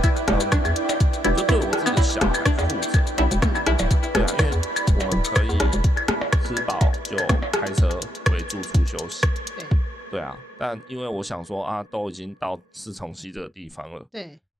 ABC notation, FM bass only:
X:1
M:4/4
L:1/16
Q:"Swing 16ths" 1/4=124
K:Em
V:1 name="FM bass" clef=bass
z2 E,,, z2 E,, z4 E,,, z4 z | z2 E,,, z2 E,, z4 B,,, E,,, z2 B,,, D,,, | z2 E,,, z2 E,, z2 E,,, z D,,, z2 E,, B,,, E,,, | z16 |
z16 | z16 | z16 |]